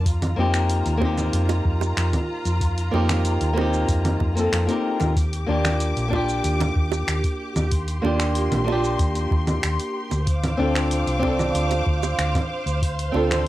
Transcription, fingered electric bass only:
0, 0, Header, 1, 2, 480
1, 0, Start_track
1, 0, Tempo, 638298
1, 44, Time_signature, 4, 2, 24, 8
1, 10139, End_track
2, 0, Start_track
2, 0, Title_t, "Fingered electric bass"
2, 0, Program_c, 0, 33
2, 0, Note_on_c, 0, 41, 90
2, 248, Note_off_c, 0, 41, 0
2, 282, Note_on_c, 0, 41, 94
2, 608, Note_off_c, 0, 41, 0
2, 645, Note_on_c, 0, 39, 96
2, 968, Note_off_c, 0, 39, 0
2, 1001, Note_on_c, 0, 41, 89
2, 1198, Note_off_c, 0, 41, 0
2, 1243, Note_on_c, 0, 41, 79
2, 1439, Note_off_c, 0, 41, 0
2, 1482, Note_on_c, 0, 41, 82
2, 1582, Note_off_c, 0, 41, 0
2, 1845, Note_on_c, 0, 41, 83
2, 2168, Note_off_c, 0, 41, 0
2, 2203, Note_on_c, 0, 41, 91
2, 2529, Note_off_c, 0, 41, 0
2, 2566, Note_on_c, 0, 39, 88
2, 2889, Note_off_c, 0, 39, 0
2, 2921, Note_on_c, 0, 41, 86
2, 3118, Note_off_c, 0, 41, 0
2, 3160, Note_on_c, 0, 41, 80
2, 3358, Note_off_c, 0, 41, 0
2, 3403, Note_on_c, 0, 41, 81
2, 3502, Note_off_c, 0, 41, 0
2, 3767, Note_on_c, 0, 39, 85
2, 4089, Note_off_c, 0, 39, 0
2, 4124, Note_on_c, 0, 39, 98
2, 4450, Note_off_c, 0, 39, 0
2, 4487, Note_on_c, 0, 34, 88
2, 4809, Note_off_c, 0, 34, 0
2, 4844, Note_on_c, 0, 39, 92
2, 5040, Note_off_c, 0, 39, 0
2, 5081, Note_on_c, 0, 39, 76
2, 5278, Note_off_c, 0, 39, 0
2, 5321, Note_on_c, 0, 39, 86
2, 5421, Note_off_c, 0, 39, 0
2, 5684, Note_on_c, 0, 39, 84
2, 6008, Note_off_c, 0, 39, 0
2, 6042, Note_on_c, 0, 39, 94
2, 6369, Note_off_c, 0, 39, 0
2, 6403, Note_on_c, 0, 34, 94
2, 6727, Note_off_c, 0, 34, 0
2, 6761, Note_on_c, 0, 39, 90
2, 6958, Note_off_c, 0, 39, 0
2, 7001, Note_on_c, 0, 39, 82
2, 7199, Note_off_c, 0, 39, 0
2, 7243, Note_on_c, 0, 39, 87
2, 7343, Note_off_c, 0, 39, 0
2, 7606, Note_on_c, 0, 38, 86
2, 7929, Note_off_c, 0, 38, 0
2, 7961, Note_on_c, 0, 38, 96
2, 8288, Note_off_c, 0, 38, 0
2, 8322, Note_on_c, 0, 36, 91
2, 8647, Note_off_c, 0, 36, 0
2, 8681, Note_on_c, 0, 38, 92
2, 8878, Note_off_c, 0, 38, 0
2, 8921, Note_on_c, 0, 38, 79
2, 9118, Note_off_c, 0, 38, 0
2, 9161, Note_on_c, 0, 38, 79
2, 9262, Note_off_c, 0, 38, 0
2, 9521, Note_on_c, 0, 38, 85
2, 9846, Note_off_c, 0, 38, 0
2, 9882, Note_on_c, 0, 38, 94
2, 10139, Note_off_c, 0, 38, 0
2, 10139, End_track
0, 0, End_of_file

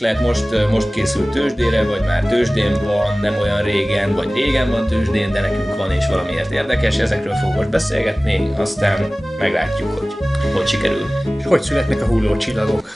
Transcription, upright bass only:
0, 0, Header, 1, 2, 480
1, 0, Start_track
1, 0, Key_signature, 4, "minor"
1, 0, Tempo, 410959
1, 162, Time_signature, 7, 3, 24, 8
1, 14955, End_track
2, 0, Start_track
2, 0, Title_t, "Upright bass"
2, 0, Program_c, 0, 32
2, 157, Note_on_c, 0, 37, 83
2, 451, Note_off_c, 0, 37, 0
2, 645, Note_on_c, 0, 32, 92
2, 939, Note_off_c, 0, 32, 0
2, 1133, Note_on_c, 0, 37, 69
2, 1556, Note_off_c, 0, 37, 0
2, 1833, Note_on_c, 0, 37, 82
2, 2128, Note_off_c, 0, 37, 0
2, 2324, Note_on_c, 0, 32, 104
2, 2618, Note_off_c, 0, 32, 0
2, 2818, Note_on_c, 0, 37, 91
2, 3239, Note_off_c, 0, 37, 0
2, 3522, Note_on_c, 0, 32, 80
2, 3814, Note_off_c, 0, 32, 0
2, 4006, Note_on_c, 0, 39, 96
2, 4300, Note_off_c, 0, 39, 0
2, 4493, Note_on_c, 0, 32, 84
2, 4916, Note_off_c, 0, 32, 0
2, 5198, Note_on_c, 0, 32, 84
2, 5492, Note_off_c, 0, 32, 0
2, 5679, Note_on_c, 0, 39, 92
2, 5975, Note_off_c, 0, 39, 0
2, 6162, Note_on_c, 0, 32, 75
2, 6589, Note_off_c, 0, 32, 0
2, 6866, Note_on_c, 0, 37, 85
2, 7163, Note_off_c, 0, 37, 0
2, 7358, Note_on_c, 0, 32, 86
2, 7654, Note_off_c, 0, 32, 0
2, 7851, Note_on_c, 0, 37, 91
2, 8275, Note_off_c, 0, 37, 0
2, 8552, Note_on_c, 0, 37, 87
2, 8848, Note_off_c, 0, 37, 0
2, 9045, Note_on_c, 0, 32, 91
2, 9340, Note_off_c, 0, 32, 0
2, 9531, Note_on_c, 0, 37, 86
2, 9956, Note_off_c, 0, 37, 0
2, 10236, Note_on_c, 0, 32, 88
2, 10531, Note_off_c, 0, 32, 0
2, 10726, Note_on_c, 0, 39, 92
2, 11021, Note_off_c, 0, 39, 0
2, 11226, Note_on_c, 0, 32, 79
2, 11647, Note_off_c, 0, 32, 0
2, 11919, Note_on_c, 0, 37, 93
2, 12214, Note_off_c, 0, 37, 0
2, 12412, Note_on_c, 0, 32, 92
2, 12705, Note_off_c, 0, 32, 0
2, 12900, Note_on_c, 0, 37, 74
2, 13322, Note_off_c, 0, 37, 0
2, 13603, Note_on_c, 0, 37, 83
2, 13896, Note_off_c, 0, 37, 0
2, 14083, Note_on_c, 0, 32, 101
2, 14378, Note_off_c, 0, 32, 0
2, 14568, Note_on_c, 0, 37, 79
2, 14955, Note_off_c, 0, 37, 0
2, 14955, End_track
0, 0, End_of_file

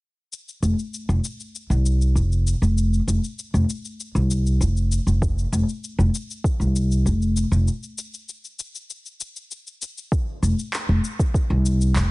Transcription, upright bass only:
0, 0, Header, 1, 2, 480
1, 0, Start_track
1, 0, Tempo, 612245
1, 252, Time_signature, 4, 2, 24, 8
1, 9489, End_track
2, 0, Start_track
2, 0, Title_t, "Upright bass"
2, 0, Program_c, 0, 32
2, 490, Note_on_c, 0, 29, 80
2, 567, Note_off_c, 0, 29, 0
2, 853, Note_on_c, 0, 29, 84
2, 927, Note_off_c, 0, 29, 0
2, 1332, Note_on_c, 0, 36, 78
2, 1689, Note_on_c, 0, 29, 68
2, 1701, Note_off_c, 0, 36, 0
2, 1979, Note_off_c, 0, 29, 0
2, 2053, Note_on_c, 0, 29, 80
2, 2340, Note_off_c, 0, 29, 0
2, 2411, Note_on_c, 0, 29, 78
2, 2488, Note_off_c, 0, 29, 0
2, 2774, Note_on_c, 0, 29, 91
2, 2847, Note_off_c, 0, 29, 0
2, 3253, Note_on_c, 0, 36, 80
2, 3611, Note_on_c, 0, 29, 71
2, 3623, Note_off_c, 0, 36, 0
2, 3900, Note_off_c, 0, 29, 0
2, 3972, Note_on_c, 0, 29, 76
2, 4259, Note_off_c, 0, 29, 0
2, 4331, Note_on_c, 0, 29, 85
2, 4408, Note_off_c, 0, 29, 0
2, 4693, Note_on_c, 0, 29, 88
2, 4766, Note_off_c, 0, 29, 0
2, 5172, Note_on_c, 0, 36, 81
2, 5533, Note_on_c, 0, 29, 71
2, 5545, Note_off_c, 0, 36, 0
2, 5820, Note_off_c, 0, 29, 0
2, 5893, Note_on_c, 0, 29, 85
2, 6011, Note_off_c, 0, 29, 0
2, 8173, Note_on_c, 0, 29, 82
2, 8249, Note_off_c, 0, 29, 0
2, 8537, Note_on_c, 0, 29, 90
2, 8609, Note_off_c, 0, 29, 0
2, 9017, Note_on_c, 0, 36, 85
2, 9374, Note_on_c, 0, 29, 75
2, 9386, Note_off_c, 0, 36, 0
2, 9489, Note_off_c, 0, 29, 0
2, 9489, End_track
0, 0, End_of_file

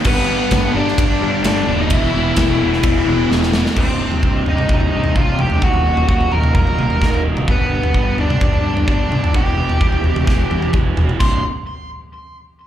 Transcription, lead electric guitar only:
0, 0, Header, 1, 2, 480
1, 0, Start_track
1, 0, Tempo, 464037
1, 65, Time_signature, 4, 2, 24, 8
1, 13098, End_track
2, 0, Start_track
2, 0, Title_t, "Lead electric guitar"
2, 0, Program_c, 0, 29
2, 70, Note_on_c, 0, 71, 92
2, 81, Note_on_c, 0, 59, 68
2, 744, Note_off_c, 0, 71, 0
2, 750, Note_off_c, 0, 59, 0
2, 791, Note_on_c, 0, 62, 88
2, 794, Note_on_c, 0, 74, 92
2, 1465, Note_off_c, 0, 62, 0
2, 1493, Note_off_c, 0, 74, 0
2, 1506, Note_on_c, 0, 62, 90
2, 1509, Note_on_c, 0, 74, 93
2, 1838, Note_off_c, 0, 62, 0
2, 1871, Note_off_c, 0, 74, 0
2, 1873, Note_on_c, 0, 63, 90
2, 1875, Note_on_c, 0, 75, 89
2, 1979, Note_off_c, 0, 63, 0
2, 1989, Note_off_c, 0, 75, 0
2, 1989, Note_on_c, 0, 64, 73
2, 1995, Note_on_c, 0, 76, 98
2, 3380, Note_off_c, 0, 64, 0
2, 3383, Note_off_c, 0, 76, 0
2, 3909, Note_on_c, 0, 60, 64
2, 3914, Note_on_c, 0, 72, 61
2, 4583, Note_off_c, 0, 60, 0
2, 4583, Note_off_c, 0, 72, 0
2, 4641, Note_on_c, 0, 75, 76
2, 4652, Note_on_c, 0, 63, 59
2, 4859, Note_off_c, 0, 63, 0
2, 4876, Note_off_c, 0, 75, 0
2, 4888, Note_on_c, 0, 63, 65
2, 4893, Note_on_c, 0, 75, 61
2, 5321, Note_off_c, 0, 75, 0
2, 5322, Note_off_c, 0, 63, 0
2, 5343, Note_on_c, 0, 77, 88
2, 5349, Note_on_c, 0, 65, 72
2, 5564, Note_off_c, 0, 77, 0
2, 5567, Note_off_c, 0, 65, 0
2, 5586, Note_on_c, 0, 79, 94
2, 5597, Note_on_c, 0, 67, 74
2, 5812, Note_off_c, 0, 67, 0
2, 5825, Note_off_c, 0, 79, 0
2, 5829, Note_on_c, 0, 78, 87
2, 5834, Note_on_c, 0, 66, 71
2, 6274, Note_off_c, 0, 66, 0
2, 6284, Note_off_c, 0, 78, 0
2, 6296, Note_on_c, 0, 78, 97
2, 6301, Note_on_c, 0, 66, 79
2, 6524, Note_off_c, 0, 66, 0
2, 6537, Note_on_c, 0, 82, 90
2, 6546, Note_off_c, 0, 78, 0
2, 6547, Note_on_c, 0, 70, 74
2, 6759, Note_off_c, 0, 82, 0
2, 6767, Note_off_c, 0, 70, 0
2, 6771, Note_on_c, 0, 82, 81
2, 6782, Note_on_c, 0, 70, 71
2, 7456, Note_off_c, 0, 82, 0
2, 7461, Note_off_c, 0, 70, 0
2, 7751, Note_on_c, 0, 59, 59
2, 7768, Note_on_c, 0, 71, 77
2, 8426, Note_off_c, 0, 59, 0
2, 8435, Note_off_c, 0, 71, 0
2, 8473, Note_on_c, 0, 62, 71
2, 8489, Note_on_c, 0, 74, 91
2, 9148, Note_off_c, 0, 62, 0
2, 9190, Note_off_c, 0, 74, 0
2, 9201, Note_on_c, 0, 62, 83
2, 9205, Note_on_c, 0, 74, 82
2, 9640, Note_off_c, 0, 62, 0
2, 9641, Note_off_c, 0, 74, 0
2, 9677, Note_on_c, 0, 67, 75
2, 9681, Note_on_c, 0, 79, 101
2, 10591, Note_off_c, 0, 79, 0
2, 10591, Note_on_c, 0, 78, 101
2, 11070, Note_off_c, 0, 67, 0
2, 11073, Note_off_c, 0, 78, 0
2, 11587, Note_on_c, 0, 84, 86
2, 11810, Note_off_c, 0, 84, 0
2, 13098, End_track
0, 0, End_of_file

